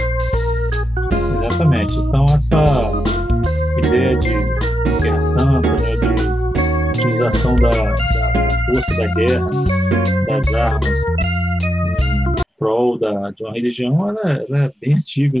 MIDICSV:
0, 0, Header, 1, 5, 480
1, 0, Start_track
1, 0, Key_signature, -5, "minor"
1, 0, Tempo, 388350
1, 412, Time_signature, 4, 2, 24, 8
1, 15360, End_track
2, 0, Start_track
2, 0, Title_t, "Tonewheel organ"
2, 0, Program_c, 0, 16
2, 0, Note_on_c, 0, 72, 84
2, 415, Note_on_c, 0, 70, 80
2, 422, Note_off_c, 0, 72, 0
2, 860, Note_off_c, 0, 70, 0
2, 888, Note_on_c, 0, 68, 74
2, 1026, Note_off_c, 0, 68, 0
2, 1193, Note_on_c, 0, 66, 86
2, 1358, Note_off_c, 0, 66, 0
2, 1385, Note_on_c, 0, 65, 68
2, 1841, Note_off_c, 0, 65, 0
2, 1856, Note_on_c, 0, 65, 73
2, 2169, Note_off_c, 0, 65, 0
2, 2170, Note_on_c, 0, 63, 65
2, 2612, Note_off_c, 0, 63, 0
2, 3625, Note_on_c, 0, 63, 62
2, 3699, Note_off_c, 0, 63, 0
2, 3798, Note_on_c, 0, 65, 73
2, 4276, Note_on_c, 0, 72, 74
2, 4282, Note_off_c, 0, 65, 0
2, 4760, Note_on_c, 0, 70, 66
2, 4761, Note_off_c, 0, 72, 0
2, 5196, Note_off_c, 0, 70, 0
2, 5256, Note_on_c, 0, 72, 73
2, 5643, Note_on_c, 0, 68, 59
2, 5666, Note_off_c, 0, 72, 0
2, 5702, Note_off_c, 0, 68, 0
2, 5725, Note_on_c, 0, 70, 85
2, 6160, Note_off_c, 0, 70, 0
2, 6202, Note_on_c, 0, 68, 84
2, 7159, Note_on_c, 0, 70, 69
2, 7180, Note_off_c, 0, 68, 0
2, 7464, Note_off_c, 0, 70, 0
2, 7483, Note_on_c, 0, 65, 74
2, 7554, Note_off_c, 0, 65, 0
2, 7661, Note_on_c, 0, 66, 73
2, 8089, Note_off_c, 0, 66, 0
2, 8136, Note_on_c, 0, 73, 89
2, 8566, Note_off_c, 0, 73, 0
2, 8631, Note_on_c, 0, 72, 81
2, 9100, Note_off_c, 0, 72, 0
2, 9102, Note_on_c, 0, 70, 76
2, 9395, Note_off_c, 0, 70, 0
2, 9403, Note_on_c, 0, 72, 77
2, 9564, Note_off_c, 0, 72, 0
2, 9577, Note_on_c, 0, 73, 80
2, 9873, Note_off_c, 0, 73, 0
2, 9882, Note_on_c, 0, 77, 102
2, 10840, Note_on_c, 0, 78, 78
2, 10873, Note_off_c, 0, 77, 0
2, 10911, Note_on_c, 0, 77, 82
2, 10915, Note_off_c, 0, 78, 0
2, 10999, Note_off_c, 0, 77, 0
2, 11005, Note_on_c, 0, 75, 76
2, 11143, Note_on_c, 0, 77, 85
2, 11145, Note_off_c, 0, 75, 0
2, 11285, Note_off_c, 0, 77, 0
2, 11316, Note_on_c, 0, 65, 73
2, 11464, Note_off_c, 0, 65, 0
2, 11495, Note_on_c, 0, 66, 77
2, 11970, Note_off_c, 0, 66, 0
2, 11982, Note_on_c, 0, 73, 84
2, 12453, Note_off_c, 0, 73, 0
2, 12453, Note_on_c, 0, 72, 82
2, 12882, Note_off_c, 0, 72, 0
2, 12940, Note_on_c, 0, 73, 83
2, 13203, Note_off_c, 0, 73, 0
2, 13241, Note_on_c, 0, 68, 76
2, 13311, Note_off_c, 0, 68, 0
2, 13416, Note_on_c, 0, 70, 77
2, 13784, Note_off_c, 0, 70, 0
2, 13819, Note_on_c, 0, 76, 75
2, 13868, Note_off_c, 0, 76, 0
2, 13891, Note_on_c, 0, 77, 91
2, 14319, Note_off_c, 0, 77, 0
2, 14372, Note_on_c, 0, 75, 69
2, 14845, Note_off_c, 0, 75, 0
2, 14848, Note_on_c, 0, 77, 75
2, 15144, Note_off_c, 0, 77, 0
2, 15155, Note_on_c, 0, 65, 75
2, 15250, Note_off_c, 0, 65, 0
2, 15253, Note_on_c, 0, 64, 56
2, 15304, Note_off_c, 0, 64, 0
2, 15322, Note_on_c, 0, 65, 74
2, 15360, Note_off_c, 0, 65, 0
2, 15360, End_track
3, 0, Start_track
3, 0, Title_t, "Hollow-body jazz guitar"
3, 0, Program_c, 1, 26
3, 1376, Note_on_c, 1, 56, 45
3, 1385, Note_on_c, 1, 61, 45
3, 1385, Note_on_c, 1, 65, 52
3, 1649, Note_off_c, 1, 56, 0
3, 1654, Note_off_c, 1, 61, 0
3, 1654, Note_off_c, 1, 65, 0
3, 3109, Note_on_c, 1, 56, 67
3, 3117, Note_on_c, 1, 61, 70
3, 3124, Note_on_c, 1, 65, 78
3, 3735, Note_off_c, 1, 56, 0
3, 3739, Note_off_c, 1, 61, 0
3, 3743, Note_off_c, 1, 65, 0
3, 4728, Note_on_c, 1, 51, 52
3, 4737, Note_on_c, 1, 58, 56
3, 4742, Note_on_c, 1, 61, 61
3, 4746, Note_on_c, 1, 66, 61
3, 5458, Note_off_c, 1, 51, 0
3, 5463, Note_off_c, 1, 58, 0
3, 5465, Note_off_c, 1, 61, 0
3, 5467, Note_off_c, 1, 66, 0
3, 5997, Note_on_c, 1, 51, 42
3, 6007, Note_on_c, 1, 58, 50
3, 6009, Note_on_c, 1, 61, 59
3, 6013, Note_on_c, 1, 66, 51
3, 6621, Note_off_c, 1, 51, 0
3, 6626, Note_off_c, 1, 58, 0
3, 6627, Note_off_c, 1, 61, 0
3, 6629, Note_off_c, 1, 66, 0
3, 6966, Note_on_c, 1, 51, 70
3, 6971, Note_on_c, 1, 58, 77
3, 6978, Note_on_c, 1, 61, 80
3, 6981, Note_on_c, 1, 66, 78
3, 7123, Note_off_c, 1, 51, 0
3, 7126, Note_off_c, 1, 58, 0
3, 7129, Note_off_c, 1, 61, 0
3, 7130, Note_off_c, 1, 66, 0
3, 7441, Note_on_c, 1, 51, 63
3, 7445, Note_on_c, 1, 58, 65
3, 7450, Note_on_c, 1, 61, 72
3, 7455, Note_on_c, 1, 66, 70
3, 7601, Note_off_c, 1, 51, 0
3, 7603, Note_off_c, 1, 58, 0
3, 7605, Note_off_c, 1, 61, 0
3, 7608, Note_off_c, 1, 66, 0
3, 8094, Note_on_c, 1, 51, 46
3, 8096, Note_on_c, 1, 58, 44
3, 8105, Note_on_c, 1, 61, 58
3, 8105, Note_on_c, 1, 66, 51
3, 9433, Note_off_c, 1, 51, 0
3, 9434, Note_off_c, 1, 58, 0
3, 9438, Note_off_c, 1, 61, 0
3, 9438, Note_off_c, 1, 66, 0
3, 10316, Note_on_c, 1, 56, 54
3, 10323, Note_on_c, 1, 61, 59
3, 10326, Note_on_c, 1, 65, 62
3, 10478, Note_off_c, 1, 56, 0
3, 10481, Note_off_c, 1, 61, 0
3, 10483, Note_off_c, 1, 65, 0
3, 12250, Note_on_c, 1, 54, 66
3, 12257, Note_on_c, 1, 58, 73
3, 12260, Note_on_c, 1, 61, 67
3, 12270, Note_on_c, 1, 65, 78
3, 12403, Note_off_c, 1, 54, 0
3, 12407, Note_off_c, 1, 58, 0
3, 12408, Note_off_c, 1, 61, 0
3, 12413, Note_off_c, 1, 65, 0
3, 15360, End_track
4, 0, Start_track
4, 0, Title_t, "Tonewheel organ"
4, 0, Program_c, 2, 16
4, 0, Note_on_c, 2, 34, 69
4, 362, Note_off_c, 2, 34, 0
4, 405, Note_on_c, 2, 34, 70
4, 1321, Note_off_c, 2, 34, 0
4, 1367, Note_on_c, 2, 29, 72
4, 1817, Note_off_c, 2, 29, 0
4, 1851, Note_on_c, 2, 41, 69
4, 2299, Note_off_c, 2, 41, 0
4, 2326, Note_on_c, 2, 34, 78
4, 3243, Note_off_c, 2, 34, 0
4, 3282, Note_on_c, 2, 29, 71
4, 4026, Note_off_c, 2, 29, 0
4, 4074, Note_on_c, 2, 46, 63
4, 4240, Note_off_c, 2, 46, 0
4, 4245, Note_on_c, 2, 39, 77
4, 4847, Note_off_c, 2, 39, 0
4, 4896, Note_on_c, 2, 42, 47
4, 5046, Note_off_c, 2, 42, 0
4, 5054, Note_on_c, 2, 38, 65
4, 5205, Note_off_c, 2, 38, 0
4, 5211, Note_on_c, 2, 34, 68
4, 6128, Note_off_c, 2, 34, 0
4, 6172, Note_on_c, 2, 39, 81
4, 7088, Note_off_c, 2, 39, 0
4, 7137, Note_on_c, 2, 34, 72
4, 8051, Note_off_c, 2, 34, 0
4, 8100, Note_on_c, 2, 39, 76
4, 8547, Note_off_c, 2, 39, 0
4, 8580, Note_on_c, 2, 46, 70
4, 9027, Note_off_c, 2, 46, 0
4, 9058, Note_on_c, 2, 34, 78
4, 9971, Note_off_c, 2, 34, 0
4, 10016, Note_on_c, 2, 34, 83
4, 10754, Note_off_c, 2, 34, 0
4, 10804, Note_on_c, 2, 34, 36
4, 10892, Note_off_c, 2, 34, 0
4, 10974, Note_on_c, 2, 41, 69
4, 11711, Note_off_c, 2, 41, 0
4, 11764, Note_on_c, 2, 49, 62
4, 11926, Note_off_c, 2, 49, 0
4, 11936, Note_on_c, 2, 42, 79
4, 12672, Note_off_c, 2, 42, 0
4, 12722, Note_on_c, 2, 49, 56
4, 12884, Note_off_c, 2, 49, 0
4, 12894, Note_on_c, 2, 37, 64
4, 13629, Note_off_c, 2, 37, 0
4, 13685, Note_on_c, 2, 40, 71
4, 13845, Note_off_c, 2, 40, 0
4, 13856, Note_on_c, 2, 41, 81
4, 14765, Note_off_c, 2, 41, 0
4, 14809, Note_on_c, 2, 36, 71
4, 15256, Note_off_c, 2, 36, 0
4, 15295, Note_on_c, 2, 36, 64
4, 15360, Note_off_c, 2, 36, 0
4, 15360, End_track
5, 0, Start_track
5, 0, Title_t, "Drums"
5, 240, Note_on_c, 9, 46, 38
5, 364, Note_off_c, 9, 46, 0
5, 409, Note_on_c, 9, 36, 27
5, 411, Note_on_c, 9, 46, 43
5, 533, Note_off_c, 9, 36, 0
5, 534, Note_off_c, 9, 46, 0
5, 892, Note_on_c, 9, 42, 51
5, 1015, Note_off_c, 9, 42, 0
5, 1370, Note_on_c, 9, 36, 31
5, 1373, Note_on_c, 9, 46, 45
5, 1494, Note_off_c, 9, 36, 0
5, 1497, Note_off_c, 9, 46, 0
5, 1853, Note_on_c, 9, 37, 59
5, 1853, Note_on_c, 9, 42, 50
5, 1976, Note_off_c, 9, 37, 0
5, 1976, Note_off_c, 9, 42, 0
5, 2328, Note_on_c, 9, 46, 39
5, 2330, Note_on_c, 9, 36, 26
5, 2451, Note_off_c, 9, 46, 0
5, 2453, Note_off_c, 9, 36, 0
5, 2813, Note_on_c, 9, 42, 50
5, 2937, Note_off_c, 9, 42, 0
5, 3288, Note_on_c, 9, 36, 32
5, 3291, Note_on_c, 9, 46, 38
5, 3412, Note_off_c, 9, 36, 0
5, 3415, Note_off_c, 9, 46, 0
5, 3773, Note_on_c, 9, 37, 56
5, 3773, Note_on_c, 9, 38, 32
5, 3773, Note_on_c, 9, 42, 49
5, 3896, Note_off_c, 9, 37, 0
5, 3896, Note_off_c, 9, 38, 0
5, 3896, Note_off_c, 9, 42, 0
5, 4075, Note_on_c, 9, 36, 46
5, 4199, Note_off_c, 9, 36, 0
5, 4250, Note_on_c, 9, 36, 28
5, 4254, Note_on_c, 9, 46, 35
5, 4373, Note_off_c, 9, 36, 0
5, 4377, Note_off_c, 9, 46, 0
5, 4735, Note_on_c, 9, 42, 50
5, 4858, Note_off_c, 9, 42, 0
5, 5212, Note_on_c, 9, 36, 33
5, 5218, Note_on_c, 9, 46, 41
5, 5336, Note_off_c, 9, 36, 0
5, 5342, Note_off_c, 9, 46, 0
5, 5696, Note_on_c, 9, 37, 54
5, 5696, Note_on_c, 9, 42, 54
5, 5820, Note_off_c, 9, 37, 0
5, 5820, Note_off_c, 9, 42, 0
5, 6003, Note_on_c, 9, 46, 36
5, 6126, Note_off_c, 9, 46, 0
5, 6172, Note_on_c, 9, 46, 34
5, 6174, Note_on_c, 9, 36, 28
5, 6295, Note_off_c, 9, 46, 0
5, 6297, Note_off_c, 9, 36, 0
5, 6656, Note_on_c, 9, 42, 45
5, 6780, Note_off_c, 9, 42, 0
5, 7140, Note_on_c, 9, 36, 29
5, 7146, Note_on_c, 9, 46, 43
5, 7263, Note_off_c, 9, 36, 0
5, 7269, Note_off_c, 9, 46, 0
5, 7625, Note_on_c, 9, 37, 60
5, 7625, Note_on_c, 9, 42, 46
5, 7749, Note_off_c, 9, 37, 0
5, 7749, Note_off_c, 9, 42, 0
5, 8101, Note_on_c, 9, 36, 28
5, 8103, Note_on_c, 9, 46, 40
5, 8225, Note_off_c, 9, 36, 0
5, 8226, Note_off_c, 9, 46, 0
5, 8577, Note_on_c, 9, 42, 48
5, 8700, Note_off_c, 9, 42, 0
5, 9061, Note_on_c, 9, 36, 30
5, 9065, Note_on_c, 9, 38, 35
5, 9065, Note_on_c, 9, 46, 44
5, 9184, Note_off_c, 9, 36, 0
5, 9189, Note_off_c, 9, 38, 0
5, 9189, Note_off_c, 9, 46, 0
5, 9366, Note_on_c, 9, 36, 51
5, 9489, Note_off_c, 9, 36, 0
5, 9542, Note_on_c, 9, 37, 54
5, 9542, Note_on_c, 9, 42, 48
5, 9666, Note_off_c, 9, 37, 0
5, 9666, Note_off_c, 9, 42, 0
5, 9849, Note_on_c, 9, 46, 39
5, 9973, Note_off_c, 9, 46, 0
5, 10020, Note_on_c, 9, 36, 29
5, 10021, Note_on_c, 9, 46, 39
5, 10143, Note_off_c, 9, 36, 0
5, 10145, Note_off_c, 9, 46, 0
5, 10502, Note_on_c, 9, 42, 44
5, 10625, Note_off_c, 9, 42, 0
5, 10805, Note_on_c, 9, 46, 35
5, 10929, Note_off_c, 9, 46, 0
5, 10979, Note_on_c, 9, 36, 34
5, 10980, Note_on_c, 9, 46, 43
5, 11102, Note_off_c, 9, 36, 0
5, 11103, Note_off_c, 9, 46, 0
5, 11465, Note_on_c, 9, 37, 50
5, 11465, Note_on_c, 9, 42, 52
5, 11588, Note_off_c, 9, 37, 0
5, 11588, Note_off_c, 9, 42, 0
5, 11766, Note_on_c, 9, 46, 33
5, 11889, Note_off_c, 9, 46, 0
5, 11940, Note_on_c, 9, 36, 31
5, 11943, Note_on_c, 9, 46, 39
5, 12064, Note_off_c, 9, 36, 0
5, 12067, Note_off_c, 9, 46, 0
5, 12423, Note_on_c, 9, 42, 48
5, 12547, Note_off_c, 9, 42, 0
5, 12898, Note_on_c, 9, 46, 42
5, 12899, Note_on_c, 9, 36, 29
5, 13021, Note_off_c, 9, 46, 0
5, 13022, Note_off_c, 9, 36, 0
5, 13372, Note_on_c, 9, 37, 56
5, 13372, Note_on_c, 9, 42, 48
5, 13495, Note_off_c, 9, 37, 0
5, 13495, Note_off_c, 9, 42, 0
5, 13855, Note_on_c, 9, 46, 38
5, 13856, Note_on_c, 9, 36, 30
5, 13979, Note_off_c, 9, 46, 0
5, 13980, Note_off_c, 9, 36, 0
5, 14336, Note_on_c, 9, 42, 47
5, 14460, Note_off_c, 9, 42, 0
5, 14815, Note_on_c, 9, 36, 32
5, 14816, Note_on_c, 9, 46, 43
5, 14939, Note_off_c, 9, 36, 0
5, 14940, Note_off_c, 9, 46, 0
5, 15291, Note_on_c, 9, 37, 57
5, 15291, Note_on_c, 9, 42, 51
5, 15360, Note_off_c, 9, 37, 0
5, 15360, Note_off_c, 9, 42, 0
5, 15360, End_track
0, 0, End_of_file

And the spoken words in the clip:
Exatamente. Então, essa ideia de, de guerra santa, né, de utilização da, da, da, força da guerra, das armas, em prol da, de uma religião, ela, ela é bem antiga.